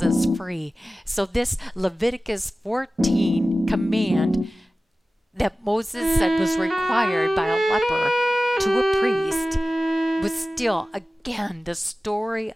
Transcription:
0.02 F#3 A3 B3 C#4 E4
2.98 F#3 A3 B3 C#4 E4
4.10 F#3 A3 B3 C#4 F#4
5.97 E4
6.71 F#4
7.08 G4
7.45 A4
7.82 B4
8.57 G4
9.31 E4

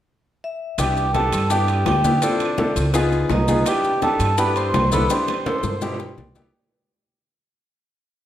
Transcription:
0.44 E5
0.78 C2 B3 D4 E4 G4 G5, high bongo, high conga, high timbale, maracas
0.97 high bongo, high conga, maracas
1.14 B3 D4 E4 G4 A4 A5, high bongo, high conga, high timbale, low timbale, maracas
1.32 G2, high bongo, high conga, high timbale, maracas
1.50 B3 D4 E4 G4 G5, high bongo, high conga, maracas
1.68 high conga, high timbale, maracas
1.86 D2 G4 G5, high bongo, low bongo, high conga, high timbale, low timbale, maracas
2.04 B3 D4 E4 G4, high bongo, high conga, maracas
2.22 C4 D4 E4 F4 A4 D5, high bongo, high conga, high timbale, maracas
2.40 high bongo, high conga, high timbale, maracas
2.58 C4 E4 F4 A4, high bongo, high conga, low timbale, maracas
2.76 C#2, high bongo, high conga, high timbale, maracas
2.94 B3 D#4 F4 G#4, high bongo, high conga, high timbale, maracas
3.12 high bongo, high conga, maracas
3.30 C2 D#4 D#5, high bongo, low bongo, high conga, high timbale, low timbale, maracas
3.48 B3 D#4 F4 G#4, high conga, maracas
3.66 B3 D4 E4 G4 G5, high bongo, high conga, high timbale, maracas
3.84 high bongo, high conga, maracas
4.02 B3 D4 E4 G4 A4 A5, high bongo, high conga, high timbale, low timbale, maracas
4.20 G2, high bongo, high conga, high timbale, maracas
4.38 B3 D4 E4 G4 B4 B5, high bongo, high conga, maracas
4.56 C5 C6, high conga, high timbale, maracas
4.73 C2, high bongo, low bongo, high conga, high timbale, low timbale, maracas
4.92 B3 D4 E4 A4 B4 B5, high bongo, high conga, maracas
5.10 B3 D4 E4 G4 C5 C6, high bongo, high conga, high timbale, maracas
5.28 high bongo, high conga, high timbale, maracas
5.46 B3 D4 E4 A4, high bongo, high conga, high timbale, maracas
5.58 high timbale
5.63 G2, low bongo, high conga, maracas
5.81 B2 D4 E4 G4, low bongo, high conga, low timbale, maracas
5.94 low timbale
5.99 G5, low bongo, high conga, maracas
6.06 low timbale
6.17 C2 D5, low bongo, high conga, maracas
6.35 B3 D4 E4 G4, low bongo, high conga, maracas
6.42 low timbale

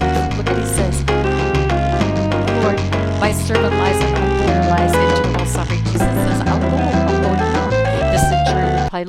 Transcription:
Already playing: D#2
0.00 A#3 C#4 F#4 F5, high bongo, high timbale
0.15 high bongo, high conga, short guiro
0.30 G#1, high conga, high timbale, short guiro
0.46 A#3 C4 F4 F#4, high bongo, high conga, high timbale, long guiro
0.62 high bongo, high conga
0.76 C#2, high bongo, low bongo, high conga, high timbale, low timbale, short guiro
0.92 high bongo, short guiro
1.08 G#3 C4 D#4 F4 G#4, high bongo, high conga, high timbale, long guiro
1.23 G#3 C4 D#4 G4, high bongo, high conga
1.38 G#3 C4 D#4 F4, high bongo, high conga, high timbale, short guiro
1.53 C#2, high conga, low conga, high timbale, short guiro
1.69 G#3 C4 D#4 F4, high bongo, high conga, high timbale, long guiro
1.85 high bongo, high conga
1.92 G#3 C4 D#4 G4
2.00 G1 D#4, high bongo, low bongo, high conga, high timbale, low timbale, short guiro
2.16 high bongo, high conga, short guiro
2.30 G3 A#3 C#4 F4, high bongo, high timbale, long guiro
2.46 G3 A#3 C#4 D#4 G4, high bongo, high conga, high timbale
2.62 high bongo, high conga, short guiro
2.77 F#1, high conga, high timbale, short guiro
2.92 G#3 A#3 C#4 E4, high bongo, high conga, high timbale, long guiro
3.08 high bongo, high conga
3.23 F1, high bongo, low bongo, high conga, high timbale, short guiro
3.39 high bongo, short guiro
3.54 G#3 C4 D#4 G4 A#4, high bongo, high conga, high timbale, long guiro
3.70 G#3 C4 D#4 G4 G#4, high bongo, high conga
3.85 G#3 C4 D#4 G4, high bongo, high conga, high timbale, short guiro
4.00 C2, high conga, low conga, high timbale, short guiro
4.16 G#3 C4 D#4 G4 G#4, high bongo, high conga, high timbale, long guiro
4.32 high bongo, high conga
4.39 G#3 C4 D#4 G4
4.47 E2 F4, high bongo, low bongo, high conga, high timbale, short guiro
4.62 high bongo, high conga, short guiro
4.77 G#3 B3 D4 F4, high bongo, high conga, high timbale, long guiro
4.93 G#3 B3 D4 G#4 B4, high bongo, high timbale
5.08 high bongo, high conga, short guiro
5.23 B1, high bongo, high timbale, short guiro
5.34 high bongo
5.39 high conga, high timbale, long guiro
5.55 high bongo, high conga
5.69 A1, high conga, high timbale, short guiro
5.85 high conga, short guiro
5.95 low bongo
6.00 G3 B3 C4 E4, cowbell, high conga, low agogo, long guiro
6.16 G3 B3 C4 D4, high conga
6.31 cowbell, high conga, low agogo, short guiro
6.46 E2 G3 B3 C4 E4, cowbell, high conga, low conga, low agogo, short guiro
6.61 G3 B3 C4 E4, cowbell, high conga, low conga, long guiro
6.78 B3, high conga, low agogo
6.92 E2 G3 B3 C4 E4, cowbell, high conga, low agogo, short guiro
7.07 G3 B3 C4 G4, high conga, short guiro
7.23 G3 B3 D4 F#4, cowbell, low agogo, long guiro
7.39 A4, high conga, low agogo
7.54 B4, cowbell, high conga, low agogo, short guiro
7.70 A1 C5, high conga, short guiro
7.85 C#5, cowbell, high conga, low agogo, long guiro
7.93 A#3 C#4 E4 G4
8.00 C#2 E5, high conga, low agogo
8.16 D2 G5, cowbell, high conga, low timbale, short guiro
8.31 F5, cowbell, short guiro
8.46 B3 E4 F#4 A4 F#5, cowbell, high conga, low agogo, long guiro
8.62 B3 E4 F#4 A4, high conga
8.78 cowbell, high conga, low agogo, short guiro

